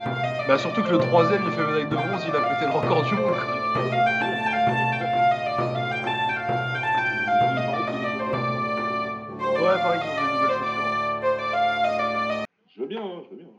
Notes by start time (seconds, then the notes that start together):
Already playing: D2 A2
0.06 F5, frame drum
0.23 D#5, frame drum
0.39 D5, frame drum
0.53 D#5, frame drum
0.58 D5
0.63 D#5
0.70 D5
0.85 C5, frame drum
0.99 D5, frame drum
1.30 frame drum
1.46 frame drum
1.62 frame drum
1.91 D2 A2, frame drum
1.96 F5 G5
2.04 F5, frame drum
2.13 D#5
2.22 frame drum
2.28 D5
2.38 frame drum
2.43 F5
2.68 D#5, frame drum
2.83 D5, frame drum
2.99 frame drum
3.14 C5, frame drum
3.28 D5, frame drum
3.60 D5, frame drum
3.75 D#5, frame drum
3.90 F5, frame drum
4.06 G5, frame drum
4.21 A5, frame drum
4.46 G5
4.53 F5, frame drum
4.67 A5, frame drum
4.92 G5
5.01 F5
5.13 F5, frame drum
5.31 D#5
5.46 D5
5.57 D2 A2 D#5, frame drum
5.75 F5
5.89 G5, frame drum
6.04 A5, frame drum
6.29 G5
6.35 F5, frame drum
6.49 F5, frame drum
6.65 frame drum
6.75 G5
6.80 A5, frame drum
6.95 G5, frame drum
7.26 F5, frame drum
7.41 F5, frame drum
7.57 D#5, frame drum
7.72 D5, frame drum
7.87 D#5, frame drum
8.04 D5
8.18 C5, frame drum
8.33 D5, frame drum
8.48 frame drum
8.63 frame drum
8.78 frame drum
9.24 D2 A2
9.40 C5
9.55 D5
9.70 F5
10.01 D#5
10.17 D5
10.48 C5
10.63 D5
11.22 C5
11.39 D5
11.53 F5
11.84 D#5
11.99 D5
12.14 D5
12.30 D#5